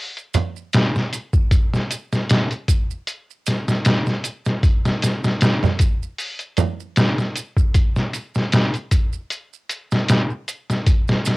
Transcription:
0.17 closed hi-hat soft
0.17 maracas soft
0.34 closed hi-hat medium
0.34 low conga medium
0.34 maracas medium
0.56 maracas soft
0.73 snare loud
0.73 closed hi-hat medium
0.73 maracas medium
0.95 snare soft
0.95 maracas soft
1.13 closed hi-hat medium
1.13 maracas medium
1.33 kick medium
1.33 maracas soft
1.51 kick loud
1.51 closed hi-hat medium
1.51 maracas medium
1.74 snare soft
1.74 maracas soft
1.91 closed hi-hat medium
1.91 maracas loud
2.12 snare soft
2.12 maracas soft
2.30 snare loud
2.30 closed hi-hat medium
2.30 maracas medium
2.51 closed hi-hat soft
2.51 maracas soft
2.68 kick medium
2.68 closed hi-hat medium
2.68 maracas loud
2.91 maracas soft
3.07 closed hi-hat medium
3.07 maracas medium
3.30 maracas soft
3.46 snare soft
3.46 closed hi-hat medium
3.46 maracas medium
3.68 snare medium
3.68 maracas soft
3.85 snare loud
3.85 closed hi-hat medium
3.85 maracas medium
4.06 snare soft
4.06 maracas soft
4.24 closed hi-hat medium
4.24 maracas loud
4.45 snare soft
4.45 maracas soft
4.63 kick loud
4.63 closed hi-hat medium
4.63 maracas medium
4.85 snare medium
4.85 maracas soft
5.02 snare medium
5.02 closed hi-hat medium
5.02 maracas loud
5.24 snare medium
5.24 maracas soft
5.41 snare loud
5.41 closed hi-hat medium
5.41 maracas medium
5.63 snare soft
5.63 low conga medium
5.63 maracas soft
5.79 kick loud
5.79 closed hi-hat medium
5.79 maracas loud
6.03 maracas soft
6.18 open hi-hat medium
6.18 maracas soft
6.39 closed hi-hat soft
6.39 maracas soft
6.57 closed hi-hat medium
6.57 low conga medium
6.57 maracas medium
6.80 maracas soft
6.96 snare loud
6.96 closed hi-hat medium
6.96 maracas soft
7.18 snare soft
7.18 maracas soft
7.35 closed hi-hat medium
7.35 maracas loud
7.57 kick medium
7.57 maracas soft
7.74 kick loud
7.74 closed hi-hat medium
7.74 maracas medium
7.96 snare soft
7.96 maracas soft
8.13 closed hi-hat medium
8.13 maracas loud
8.35 snare soft
8.35 maracas soft
8.52 snare loud
8.52 closed hi-hat medium
8.52 maracas medium
8.74 closed hi-hat soft
8.74 maracas soft
8.91 kick medium
8.91 closed hi-hat medium
8.91 maracas loud
9.13 maracas soft
9.30 closed hi-hat medium
9.30 maracas soft
9.53 maracas soft
9.69 closed hi-hat medium
9.69 maracas medium
9.91 snare medium
9.91 maracas soft
10.08 snare loud
10.08 closed hi-hat medium
10.08 maracas medium
10.30 maracas soft
10.48 closed hi-hat medium
10.48 maracas loud
10.70 snare soft
10.70 maracas soft
10.87 kick loud
10.87 closed hi-hat medium
10.87 maracas medium
11.08 snare medium
11.08 maracas soft
11.25 snare medium
11.25 closed hi-hat medium
11.25 maracas loud

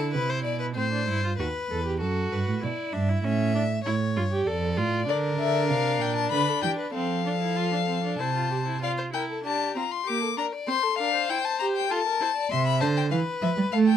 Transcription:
0.00 0.16 D3 medium
0.00 0.76 E4 medium
0.00 0.13 A4 medium
0.14 0.46 C3 medium
0.14 0.31 B4 medium
0.30 0.44 C5 medium
0.44 0.78 B2 medium
0.44 0.59 D5 medium
0.59 0.66 B4 medium
0.75 1.09 A2 medium
0.75 0.91 C4 medium
0.75 1.37 C5 medium
0.92 1.07 D4 medium
1.08 1.38 G2 medium
1.08 1.24 E4 medium
1.24 1.30 F4 medium
1.38 1.47 D#2 medium
1.38 1.47 F#4 medium
1.38 1.97 B4 medium
1.70 2.03 E2 medium
1.70 1.85 A4 medium
1.86 2.01 G4 medium
2.00 2.31 F#2 medium
2.00 2.62 F#4 medium
2.00 2.33 A4 medium
2.32 2.47 G2 medium
2.32 2.64 B4 medium
2.48 2.54 A2 medium
2.63 2.71 B2 medium
2.63 2.95 E4 medium
2.63 2.94 D5 medium
2.92 3.24 G2 medium
2.92 3.10 D4 medium
2.92 3.22 E5 medium
3.09 3.26 E4 medium
3.23 3.84 A2 medium
3.23 3.54 C#4 medium
3.23 3.84 E5 medium
3.55 3.63 D4 medium
3.84 4.17 A2 medium
3.84 3.94 E4 medium
3.84 4.45 C#5 medium
4.16 4.47 G2 medium
4.16 4.23 F4 medium
4.31 4.49 G4 medium
4.47 4.79 F2 medium
4.47 4.79 A4 medium
4.47 5.10 D5 medium
4.77 5.10 A2 medium
4.77 5.08 F4 medium
5.08 5.38 D3 medium
5.08 6.90 D4 medium
5.08 6.32 A#4 medium
5.08 5.17 D5 medium
5.39 5.72 D3 medium
5.39 5.68 E5 medium
5.69 6.01 C3 medium
5.69 6.02 F5 medium
6.00 6.31 A#2 medium
6.00 6.16 G5 medium
6.16 6.31 A5 medium
6.31 6.39 D3 medium
6.31 6.50 B4 medium
6.31 6.62 B5 medium
6.49 6.62 A4 medium
6.62 6.71 E3 medium
6.62 6.78 G4 medium
6.62 6.70 G5 medium
6.79 6.94 B4 medium
6.93 8.17 F3 medium
6.93 7.25 C4 medium
6.93 8.21 A4 medium
6.93 8.17 F5 medium
7.26 7.32 D4 medium
7.42 7.58 E4 medium
7.57 7.72 F4 medium
7.72 7.79 D4 soft
7.88 8.03 C4 medium
8.04 8.21 D4 medium
8.19 8.81 C3 medium
8.19 8.34 E4 medium
8.19 8.82 C5 medium
8.19 8.81 A5 medium
8.35 8.50 F4 medium
8.51 8.57 G4 medium
8.66 8.82 E4 medium
8.82 9.11 F4 medium
8.82 8.88 D5 medium
8.82 8.91 F5 medium
8.97 9.04 C5 medium
9.13 9.44 E4 medium
9.13 9.29 A#4 medium
9.13 9.22 G5 medium
9.30 9.45 A4 medium
9.44 9.75 D4 medium
9.44 9.78 G4 medium
9.44 9.75 A5 medium
9.76 9.84 C4 medium
9.76 10.06 F4 medium
9.76 9.93 A#5 medium
9.91 10.08 C6 medium
10.06 10.37 A#3 medium
10.06 10.21 G4 medium
10.06 10.37 D6 medium
10.21 10.28 A4 medium
10.37 10.45 D4 medium
10.37 10.54 A#4 medium
10.37 10.46 A#5 medium
10.52 10.69 D5 medium
10.67 10.75 C4 medium
10.67 10.84 C5 medium
10.67 10.98 C6 medium
10.83 11.00 A4 medium
10.98 11.29 D4 medium
10.98 11.13 A#4 medium
10.98 11.30 F5 medium
11.14 11.89 C5 medium
11.29 11.37 E4 medium
11.29 11.46 G5 medium
11.44 11.59 A5 medium
11.59 11.89 G4 medium
11.59 11.66 A#5 medium
11.76 11.92 G5 medium
11.90 11.98 F4 medium
11.90 12.06 A4 medium
11.90 12.51 A5 medium
12.07 12.23 A#4 medium
12.21 12.29 E4 medium
12.21 12.36 C5 medium
12.37 12.53 D5 medium
12.51 12.83 C3 medium
12.51 12.82 E5 medium
12.51 12.66 C6 medium
12.67 12.80 B5 medium
12.81 13.11 D3 medium
12.81 13.12 C5 medium
12.81 12.87 A5 medium
12.97 13.03 G5 medium
13.11 13.20 E3 medium
13.11 13.75 B4 medium
13.11 13.19 F5 medium
13.42 13.48 F3 medium
13.42 13.50 E5 medium
13.57 13.63 G3 medium
13.72 13.97 A3 loud
13.72 13.97 A4 medium
13.72 13.78 F5 medium
13.87 13.97 G5 medium

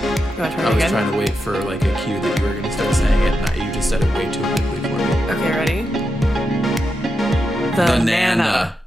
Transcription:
0.00 8.04 C#3 medium
0.00 8.04 G#3 medium
0.00 0.28 G#3 medium
0.00 0.28 C#4 medium
0.00 6.18 F4 medium
0.00 0.28 F4 medium
0.00 0.28 G#4 medium
0.00 3.98 C5 medium
0.00 muted clean electric guitar stroke soft
0.00 impact medium
0.17 finger snap loud
0.17 kick loud
0.30 muted clean electric guitar stroke medium
0.44 0.64 C4 medium
0.44 0.58 F4 medium
0.44 0.56 G#4 loud
0.58 1.08 G#3 medium
0.58 1.08 C#4 medium
0.58 1.08 F4 medium
0.58 1.08 C5 loud
0.58 muted clean electric guitar stroke soft
0.71 0.92 C4 medium
0.71 0.85 F4 medium
0.71 0.84 G#4 medium
0.71 kick loud
0.85 muted clean electric guitar stroke soft
0.99 muted clean electric guitar stroke soft
1.13 1.29 C4 soft
1.13 1.29 F4 medium
1.13 1.29 G#4 medium
1.27 finger snap loud
1.27 kick medium
1.40 muted clean electric guitar stroke medium
1.54 1.74 C4 medium
1.54 1.68 F4 medium
1.54 1.67 G#4 medium
1.68 muted clean electric guitar stroke soft
1.81 2.00 G#3 medium
1.81 2.00 C#4 medium
1.81 2.01 F4 medium
1.81 2.01 C5 medium
1.81 muted clean electric guitar stroke soft
1.81 kick loud
1.95 2.08 C4 medium
1.95 2.09 F4 medium
1.95 2.09 G#4 medium
2.09 2.25 C4 medium
2.09 2.23 F4 medium
2.09 2.22 G#4 medium
2.23 2.48 G#3 medium
2.23 2.48 C#4 medium
2.23 2.48 F4 medium
2.23 2.48 C5 medium
2.23 muted clean electric guitar stroke soft
2.37 finger snap loud
2.37 kick loud
2.50 muted clean electric guitar stroke soft
2.64 2.84 C4 medium
2.64 2.78 F4 medium
2.64 2.77 G#4 loud
2.78 3.28 G#3 medium
2.78 3.28 C#4 medium
2.78 3.28 F4 medium
2.78 3.28 C5 loud
2.78 muted clean electric guitar stroke soft
2.91 3.12 C4 medium
2.91 3.05 F4 medium
2.91 3.04 G#4 medium
2.91 kick loud
3.05 muted clean electric guitar stroke soft
3.19 muted clean electric guitar stroke soft
3.33 3.45 C4 soft
3.33 3.46 F4 medium
3.33 3.47 G#4 medium
3.47 finger snap loud
3.47 kick medium
3.60 3.73 C4 medium
3.60 3.74 F4 medium
3.60 3.74 G#4 medium
3.74 3.90 C4 medium
3.74 3.88 F4 medium
3.74 3.87 G#4 medium
3.88 muted clean electric guitar stroke soft
4.02 4.21 G#3 medium
4.02 8.04 A#3 medium
4.02 4.21 C#4 medium
4.02 4.21 F4 medium
4.02 4.21 A#4 medium
4.02 muted clean electric guitar stroke soft
4.02 kick loud
4.15 4.28 C#4 medium
4.15 4.29 F4 medium
4.15 4.29 G#4 medium
4.29 4.45 C#4 medium
4.29 4.43 F4 medium
4.29 4.42 G#4 medium
4.43 4.68 G#3 medium
4.43 4.68 C#4 medium
4.43 4.68 F4 medium
4.43 4.68 G#4 medium
4.43 muted clean electric guitar stroke medium
4.57 finger snap loud
4.57 kick loud
4.70 muted clean electric guitar stroke soft
4.84 5.05 C#4 medium
4.84 4.98 F4 medium
4.84 4.97 G#4 medium
4.98 5.48 G#3 medium
4.98 5.48 C#4 medium
4.98 5.48 F4 medium
4.98 5.49 A#4 loud
4.98 muted clean electric guitar stroke soft
5.12 5.32 C#4 medium
5.12 5.25 F4 medium
5.12 5.24 G#4 loud
5.12 kick loud
5.25 muted clean electric guitar stroke soft
5.39 muted clean electric guitar stroke soft
5.53 5.70 C#4 medium
5.53 5.69 F4 medium
5.53 5.69 G#4 medium
5.67 finger snap loud
5.67 kick medium
5.81 muted clean electric guitar stroke medium
5.94 6.15 C#4 medium
5.94 6.08 F4 medium
5.94 6.07 G#4 loud
6.08 muted clean electric guitar stroke soft
6.22 6.41 G#3 medium
6.22 6.41 C#4 medium
6.22 8.04 D#4 medium
6.22 6.41 F4 medium
6.22 6.41 A#4 medium
6.22 muted clean electric guitar stroke soft
6.22 kick loud
6.35 6.48 C#4 medium
6.35 6.49 F4 medium
6.35 6.50 G#4 medium
6.49 6.65 C#4 medium
6.49 6.63 F4 medium
6.49 6.62 G#4 medium
6.63 6.88 G#3 medium
6.63 6.88 C#4 medium
6.63 6.89 F4 medium
6.63 6.89 A#4 loud
6.63 muted clean electric guitar stroke soft
6.77 finger snap loud
6.77 kick loud
6.91 muted clean electric guitar stroke soft
7.04 7.25 C#4 medium
7.04 7.18 F4 medium
7.04 7.17 G#4 medium
7.18 7.68 G#3 medium
7.18 7.69 C#4 medium
7.18 7.69 F4 medium
7.18 7.69 A#4 loud
7.18 muted clean electric guitar stroke soft
7.32 7.52 C#4 medium
7.32 7.45 F4 medium
7.32 7.44 G#4 medium
7.32 kick loud
7.45 muted clean electric guitar stroke soft
7.59 muted clean electric guitar stroke soft
7.73 7.85 C#4 soft
7.73 7.86 F4 medium
7.73 7.87 G#4 medium
7.87 finger snap loud
7.87 muted clean electric guitar stroke soft
7.87 kick loud
8.00 8.04 F4 medium
8.00 8.04 G#4 medium

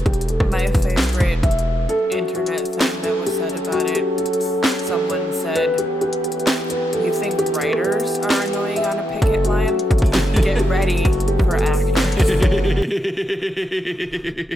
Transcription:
0.06 0.39 E1 loud
0.06 0.25 G4 loud
0.06 kick loud
0.06 closed hi-hat medium
0.13 closed hi-hat medium
0.21 closed hi-hat medium
0.28 0.48 A4 medium
0.28 closed hi-hat medium
0.40 0.73 E1 loud
0.40 kick medium
0.40 cross-stick loud
0.52 1.39 B4 medium
0.52 closed hi-hat soft
0.59 closed hi-hat medium
0.67 closed hi-hat medium
0.75 0.99 E1 loud
0.75 kick medium
0.75 closed hi-hat medium
0.82 closed hi-hat medium
0.90 closed hi-hat medium
0.97 1.19 B1 loud
0.97 snare loud
0.97 clap medium
0.97 closed hi-hat medium
1.03 closed hi-hat medium
1.05 closed hi-hat soft
1.09 closed hi-hat medium
1.13 closed hi-hat soft
1.15 closed hi-hat medium
1.20 1.42 E1 loud
1.20 kick medium
1.20 closed hi-hat medium
1.43 1.87 E1 loud
1.43 1.86 E5 medium
1.43 kick loud
1.43 closed hi-hat medium
1.51 closed hi-hat medium
1.59 closed hi-hat medium
1.89 5.52 F#3 medium
1.89 5.52 C#4 medium
1.89 2.08 A4 loud
1.89 5.52 A4 medium
1.89 closed hi-hat medium
2.12 2.31 F#4 medium
2.12 closed hi-hat medium
2.35 3.00 F#4 medium
2.35 closed hi-hat soft
2.46 closed hi-hat medium
2.58 closed hi-hat medium
2.65 closed hi-hat medium
2.73 closed hi-hat soft
2.81 snare loud
2.81 clap medium
2.81 closed hi-hat medium
3.04 3.22 A4 medium
3.04 closed hi-hat medium
3.26 3.45 G4 medium
3.26 closed hi-hat medium
3.49 closed hi-hat soft
3.57 closed hi-hat medium
3.65 closed hi-hat medium
3.72 3.91 F#4 loud
3.72 closed hi-hat medium
3.80 closed hi-hat medium
3.88 closed hi-hat medium
3.95 4.14 G4 medium
3.95 closed hi-hat medium
4.18 4.83 A4 medium
4.18 closed hi-hat medium
4.26 closed hi-hat medium
4.33 closed hi-hat medium
4.41 open hi-hat medium
4.64 snare loud
4.64 clap medium
4.64 closed hi-hat medium
4.72 closed hi-hat medium
4.79 closed hi-hat medium
4.87 5.06 A4 medium
4.87 closed hi-hat medium
5.10 5.29 C#5 medium
5.10 closed hi-hat medium
5.55 9.18 E3 medium
5.55 9.18 B3 medium
5.55 9.18 G4 medium
5.55 5.74 B4 loud
5.55 closed hi-hat medium
5.78 5.97 G4 medium
5.78 closed hi-hat medium
6.01 6.66 G4 medium
6.01 closed hi-hat soft
6.13 closed hi-hat medium
6.24 closed hi-hat medium
6.32 closed hi-hat medium
6.39 closed hi-hat soft
6.47 snare loud
6.47 clap medium
6.47 closed hi-hat medium
6.70 6.89 B4 medium
6.70 closed hi-hat medium
6.93 7.12 A4 medium
6.93 closed hi-hat medium
7.16 closed hi-hat soft
7.23 closed hi-hat medium
7.31 closed hi-hat medium
7.39 7.57 G4 loud
7.39 closed hi-hat medium
7.46 closed hi-hat medium
7.54 closed hi-hat medium
7.61 7.80 A4 medium
7.61 closed hi-hat medium
7.73 cross-stick medium
7.84 8.72 B4 medium
7.84 closed hi-hat soft
7.92 closed hi-hat medium
8.00 closed hi-hat medium
8.07 closed hi-hat medium
8.15 closed hi-hat medium
8.23 closed hi-hat medium
8.30 snare loud
8.30 clap medium
8.30 closed hi-hat medium
8.36 closed hi-hat medium
8.38 closed hi-hat soft
8.42 closed hi-hat medium
8.46 closed hi-hat soft
8.48 closed hi-hat medium
8.53 closed hi-hat medium
8.76 9.19 E5 medium
8.76 closed hi-hat medium
8.84 closed hi-hat medium
8.92 closed hi-hat medium
9.22 9.66 F#1 loud
9.22 12.82 F#3 medium
9.22 11.03 C#4 medium
9.22 9.41 A4 loud
9.22 12.82 A4 medium
9.22 kick loud
9.22 closed hi-hat medium
9.45 9.64 F#4 medium
9.45 closed hi-hat medium
9.68 10.32 F#4 medium
9.68 closed hi-hat soft
9.79 closed hi-hat medium
9.91 10.02 F#1 loud
9.91 kick medium
9.91 closed hi-hat medium
9.98 10.35 F#1 loud
9.98 kick medium
9.98 closed hi-hat medium
10.06 closed hi-hat soft
10.13 snare loud
10.13 clap medium
10.13 closed hi-hat medium
10.36 11.02 F#1 loud
10.36 10.55 A4 medium
10.36 kick medium
10.36 closed hi-hat medium
10.59 10.78 G4 medium
10.59 closed hi-hat medium
10.82 closed hi-hat soft
10.90 closed hi-hat medium
10.97 closed hi-hat medium
11.05 11.38 F#1 loud
11.05 12.82 B3 medium
11.05 11.24 F#4 loud
11.05 kick loud
11.05 closed hi-hat medium
11.13 closed hi-hat medium
11.20 closed hi-hat medium
11.28 11.47 G4 medium
11.28 closed hi-hat medium
11.39 12.16 F#1 loud
11.39 kick medium
11.51 12.16 A4 medium
11.51 closed hi-hat medium
11.59 closed hi-hat medium
11.66 closed hi-hat medium
11.73 open hi-hat medium
11.97 snare loud
11.97 clap medium
11.97 closed hi-hat medium
12.04 closed hi-hat medium
12.12 closed hi-hat medium
12.20 12.42 F#1 loud
12.20 12.38 A4 medium
12.20 kick medium
12.20 closed hi-hat medium
12.42 12.82 F#1 loud
12.42 12.61 C#5 medium
12.42 kick loud
12.42 closed hi-hat medium

